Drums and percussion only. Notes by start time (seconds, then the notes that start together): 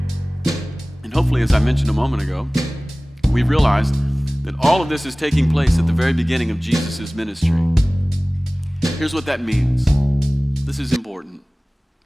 0.09 closed hi-hat
0.45 snare, closed hi-hat
0.79 closed hi-hat
1.14 closed hi-hat
1.50 kick, closed hi-hat
1.85 closed hi-hat
2.19 closed hi-hat
2.54 snare, closed hi-hat
2.89 closed hi-hat
3.23 kick, closed hi-hat
3.59 kick, closed hi-hat
3.93 closed hi-hat
4.27 closed hi-hat
4.63 snare, closed hi-hat
4.97 closed hi-hat
5.31 closed hi-hat
5.67 kick, closed hi-hat
6.01 closed hi-hat
6.36 closed hi-hat
6.71 snare, closed hi-hat
7.06 closed hi-hat
7.41 closed hi-hat
7.77 kick, closed hi-hat
8.12 closed hi-hat
8.46 closed hi-hat
8.82 snare, closed hi-hat
9.17 closed hi-hat
9.52 closed hi-hat
9.87 kick, closed hi-hat
10.22 closed hi-hat
10.56 closed hi-hat
10.91 snare, closed hi-hat